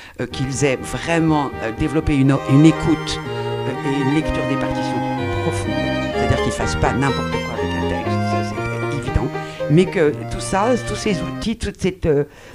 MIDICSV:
0, 0, Header, 1, 5, 480
1, 0, Start_track
1, 0, Key_signature, -3, "major"
1, 0, Tempo, 490998
1, 304, Time_signature, 2, 2, 24, 8
1, 4139, Tempo, 477327
1, 7979, Tempo, 510638
1, 9899, Tempo, 489396
1, 11213, End_track
2, 0, Start_track
2, 0, Title_t, "Violin"
2, 0, Program_c, 0, 40
2, 292, Note_on_c, 0, 70, 32
2, 536, Note_off_c, 0, 70, 0
2, 542, Note_on_c, 0, 70, 27
2, 776, Note_off_c, 0, 70, 0
2, 782, Note_on_c, 0, 70, 27
2, 1007, Note_off_c, 0, 70, 0
2, 1013, Note_on_c, 0, 70, 36
2, 1240, Note_off_c, 0, 70, 0
2, 1246, Note_on_c, 0, 70, 42
2, 1480, Note_off_c, 0, 70, 0
2, 1486, Note_on_c, 0, 70, 34
2, 1724, Note_off_c, 0, 70, 0
2, 1730, Note_on_c, 0, 70, 33
2, 1966, Note_off_c, 0, 70, 0
2, 1972, Note_on_c, 0, 70, 46
2, 2209, Note_off_c, 0, 70, 0
2, 2215, Note_on_c, 0, 75, 85
2, 2698, Note_on_c, 0, 84, 82
2, 2713, Note_off_c, 0, 75, 0
2, 3190, Note_on_c, 0, 82, 75
2, 3204, Note_off_c, 0, 84, 0
2, 3663, Note_off_c, 0, 82, 0
2, 3668, Note_on_c, 0, 82, 84
2, 4018, Note_on_c, 0, 79, 85
2, 4032, Note_off_c, 0, 82, 0
2, 4134, Note_off_c, 0, 79, 0
2, 4140, Note_on_c, 0, 72, 85
2, 4613, Note_on_c, 0, 80, 92
2, 4628, Note_off_c, 0, 72, 0
2, 5090, Note_on_c, 0, 79, 86
2, 5105, Note_off_c, 0, 80, 0
2, 5559, Note_off_c, 0, 79, 0
2, 5565, Note_on_c, 0, 79, 90
2, 5929, Note_on_c, 0, 75, 91
2, 5944, Note_off_c, 0, 79, 0
2, 6034, Note_off_c, 0, 75, 0
2, 6040, Note_on_c, 0, 77, 97
2, 6279, Note_off_c, 0, 77, 0
2, 6284, Note_on_c, 0, 84, 92
2, 6364, Note_off_c, 0, 84, 0
2, 6521, Note_on_c, 0, 82, 73
2, 6877, Note_off_c, 0, 82, 0
2, 6882, Note_on_c, 0, 86, 98
2, 6992, Note_on_c, 0, 88, 93
2, 7007, Note_off_c, 0, 86, 0
2, 7231, Note_off_c, 0, 88, 0
2, 7237, Note_on_c, 0, 84, 92
2, 7473, Note_off_c, 0, 84, 0
2, 7479, Note_on_c, 0, 82, 95
2, 7843, Note_off_c, 0, 82, 0
2, 7864, Note_on_c, 0, 80, 80
2, 7963, Note_off_c, 0, 80, 0
2, 7969, Note_on_c, 0, 77, 94
2, 8431, Note_off_c, 0, 77, 0
2, 8437, Note_on_c, 0, 86, 75
2, 8801, Note_on_c, 0, 74, 70
2, 8815, Note_off_c, 0, 86, 0
2, 8905, Note_off_c, 0, 74, 0
2, 8911, Note_on_c, 0, 75, 76
2, 9636, Note_off_c, 0, 75, 0
2, 10012, Note_on_c, 0, 77, 52
2, 10243, Note_off_c, 0, 77, 0
2, 10274, Note_on_c, 0, 82, 58
2, 10391, Note_on_c, 0, 79, 57
2, 10406, Note_off_c, 0, 82, 0
2, 10752, Note_on_c, 0, 77, 44
2, 10767, Note_off_c, 0, 79, 0
2, 10863, Note_off_c, 0, 77, 0
2, 10869, Note_on_c, 0, 75, 60
2, 11213, Note_off_c, 0, 75, 0
2, 11213, End_track
3, 0, Start_track
3, 0, Title_t, "Viola"
3, 0, Program_c, 1, 41
3, 293, Note_on_c, 1, 63, 30
3, 534, Note_off_c, 1, 63, 0
3, 540, Note_on_c, 1, 63, 29
3, 777, Note_off_c, 1, 63, 0
3, 792, Note_on_c, 1, 63, 32
3, 1020, Note_off_c, 1, 63, 0
3, 1026, Note_on_c, 1, 63, 32
3, 1242, Note_off_c, 1, 63, 0
3, 1248, Note_on_c, 1, 63, 42
3, 1485, Note_off_c, 1, 63, 0
3, 1492, Note_on_c, 1, 63, 37
3, 1723, Note_off_c, 1, 63, 0
3, 1729, Note_on_c, 1, 63, 39
3, 1966, Note_off_c, 1, 63, 0
3, 1972, Note_on_c, 1, 63, 39
3, 2215, Note_off_c, 1, 63, 0
3, 2219, Note_on_c, 1, 72, 71
3, 2688, Note_on_c, 1, 70, 59
3, 2703, Note_off_c, 1, 72, 0
3, 3653, Note_off_c, 1, 70, 0
3, 3659, Note_on_c, 1, 67, 64
3, 4116, Note_off_c, 1, 67, 0
3, 4122, Note_on_c, 1, 75, 83
3, 4598, Note_off_c, 1, 75, 0
3, 4604, Note_on_c, 1, 72, 78
3, 5082, Note_on_c, 1, 71, 81
3, 5097, Note_off_c, 1, 72, 0
3, 5560, Note_off_c, 1, 71, 0
3, 5566, Note_on_c, 1, 75, 88
3, 6048, Note_on_c, 1, 74, 88
3, 6063, Note_off_c, 1, 75, 0
3, 6514, Note_on_c, 1, 70, 78
3, 6530, Note_off_c, 1, 74, 0
3, 6994, Note_off_c, 1, 70, 0
3, 7000, Note_on_c, 1, 72, 85
3, 7476, Note_off_c, 1, 72, 0
3, 7489, Note_on_c, 1, 74, 77
3, 7969, Note_on_c, 1, 72, 84
3, 7984, Note_off_c, 1, 74, 0
3, 8441, Note_off_c, 1, 72, 0
3, 8452, Note_on_c, 1, 70, 68
3, 8922, Note_off_c, 1, 70, 0
3, 8929, Note_on_c, 1, 67, 63
3, 9646, Note_off_c, 1, 67, 0
3, 10385, Note_on_c, 1, 74, 46
3, 10829, Note_off_c, 1, 74, 0
3, 10868, Note_on_c, 1, 72, 51
3, 11213, Note_off_c, 1, 72, 0
3, 11213, End_track
4, 0, Start_track
4, 0, Title_t, "Violin"
4, 0, Program_c, 2, 40
4, 310, Note_on_c, 2, 67, 29
4, 541, Note_off_c, 2, 67, 0
4, 546, Note_on_c, 2, 67, 29
4, 779, Note_off_c, 2, 67, 0
4, 785, Note_on_c, 2, 67, 31
4, 1017, Note_off_c, 2, 67, 0
4, 1033, Note_on_c, 2, 67, 33
4, 1259, Note_off_c, 2, 67, 0
4, 1268, Note_on_c, 2, 67, 43
4, 1490, Note_off_c, 2, 67, 0
4, 1496, Note_on_c, 2, 67, 38
4, 1729, Note_off_c, 2, 67, 0
4, 1743, Note_on_c, 2, 67, 38
4, 1977, Note_off_c, 2, 67, 0
4, 1991, Note_on_c, 2, 67, 34
4, 2225, Note_off_c, 2, 67, 0
4, 2230, Note_on_c, 2, 67, 53
4, 3152, Note_off_c, 2, 67, 0
4, 3184, Note_on_c, 2, 68, 60
4, 3629, Note_off_c, 2, 68, 0
4, 3663, Note_on_c, 2, 67, 65
4, 4104, Note_off_c, 2, 67, 0
4, 4141, Note_on_c, 2, 63, 72
4, 5063, Note_off_c, 2, 63, 0
4, 5101, Note_on_c, 2, 65, 66
4, 5545, Note_off_c, 2, 65, 0
4, 5580, Note_on_c, 2, 63, 73
4, 6019, Note_off_c, 2, 63, 0
4, 6046, Note_on_c, 2, 68, 71
4, 6126, Note_off_c, 2, 68, 0
4, 6283, Note_on_c, 2, 68, 70
4, 6364, Note_off_c, 2, 68, 0
4, 6528, Note_on_c, 2, 67, 63
4, 6608, Note_off_c, 2, 67, 0
4, 6769, Note_on_c, 2, 67, 59
4, 6850, Note_off_c, 2, 67, 0
4, 6999, Note_on_c, 2, 70, 73
4, 7080, Note_off_c, 2, 70, 0
4, 7243, Note_on_c, 2, 70, 68
4, 7324, Note_off_c, 2, 70, 0
4, 7488, Note_on_c, 2, 68, 66
4, 7568, Note_off_c, 2, 68, 0
4, 7733, Note_on_c, 2, 68, 60
4, 7814, Note_off_c, 2, 68, 0
4, 7981, Note_on_c, 2, 65, 69
4, 8056, Note_off_c, 2, 65, 0
4, 8225, Note_on_c, 2, 65, 64
4, 8300, Note_off_c, 2, 65, 0
4, 8461, Note_on_c, 2, 65, 55
4, 8537, Note_off_c, 2, 65, 0
4, 8697, Note_on_c, 2, 65, 55
4, 8772, Note_off_c, 2, 65, 0
4, 8934, Note_on_c, 2, 67, 57
4, 9009, Note_off_c, 2, 67, 0
4, 9185, Note_on_c, 2, 67, 53
4, 9261, Note_off_c, 2, 67, 0
4, 9426, Note_on_c, 2, 72, 70
4, 9502, Note_off_c, 2, 72, 0
4, 9682, Note_on_c, 2, 70, 51
4, 9757, Note_off_c, 2, 70, 0
4, 10156, Note_on_c, 2, 74, 39
4, 10622, Note_off_c, 2, 74, 0
4, 10639, Note_on_c, 2, 74, 38
4, 10865, Note_off_c, 2, 74, 0
4, 10880, Note_on_c, 2, 75, 38
4, 11104, Note_off_c, 2, 75, 0
4, 11119, Note_on_c, 2, 75, 40
4, 11213, Note_off_c, 2, 75, 0
4, 11213, End_track
5, 0, Start_track
5, 0, Title_t, "Cello"
5, 0, Program_c, 3, 42
5, 306, Note_on_c, 3, 39, 32
5, 384, Note_off_c, 3, 39, 0
5, 542, Note_on_c, 3, 39, 34
5, 620, Note_off_c, 3, 39, 0
5, 779, Note_on_c, 3, 39, 37
5, 857, Note_off_c, 3, 39, 0
5, 1018, Note_on_c, 3, 39, 32
5, 1096, Note_off_c, 3, 39, 0
5, 1255, Note_on_c, 3, 39, 43
5, 1333, Note_off_c, 3, 39, 0
5, 1489, Note_on_c, 3, 39, 44
5, 1568, Note_off_c, 3, 39, 0
5, 1733, Note_on_c, 3, 39, 44
5, 1811, Note_off_c, 3, 39, 0
5, 1974, Note_on_c, 3, 39, 31
5, 2052, Note_off_c, 3, 39, 0
5, 2220, Note_on_c, 3, 51, 62
5, 3190, Note_on_c, 3, 46, 63
5, 3204, Note_off_c, 3, 51, 0
5, 3664, Note_on_c, 3, 51, 69
5, 3679, Note_off_c, 3, 46, 0
5, 4130, Note_off_c, 3, 51, 0
5, 4136, Note_on_c, 3, 48, 67
5, 5106, Note_on_c, 3, 43, 68
5, 5121, Note_off_c, 3, 48, 0
5, 5579, Note_on_c, 3, 36, 81
5, 5594, Note_off_c, 3, 43, 0
5, 6045, Note_off_c, 3, 36, 0
5, 6051, Note_on_c, 3, 38, 80
5, 6472, Note_off_c, 3, 38, 0
5, 6524, Note_on_c, 3, 39, 81
5, 6949, Note_off_c, 3, 39, 0
5, 7000, Note_on_c, 3, 40, 71
5, 7428, Note_off_c, 3, 40, 0
5, 7489, Note_on_c, 3, 41, 78
5, 7921, Note_off_c, 3, 41, 0
5, 7974, Note_on_c, 3, 44, 71
5, 8387, Note_off_c, 3, 44, 0
5, 8447, Note_on_c, 3, 46, 68
5, 8872, Note_off_c, 3, 46, 0
5, 8932, Note_on_c, 3, 51, 57
5, 9360, Note_off_c, 3, 51, 0
5, 9415, Note_on_c, 3, 51, 63
5, 9844, Note_off_c, 3, 51, 0
5, 9903, Note_on_c, 3, 46, 44
5, 10331, Note_off_c, 3, 46, 0
5, 10387, Note_on_c, 3, 46, 47
5, 10808, Note_off_c, 3, 46, 0
5, 10863, Note_on_c, 3, 48, 47
5, 11213, Note_off_c, 3, 48, 0
5, 11213, End_track
0, 0, End_of_file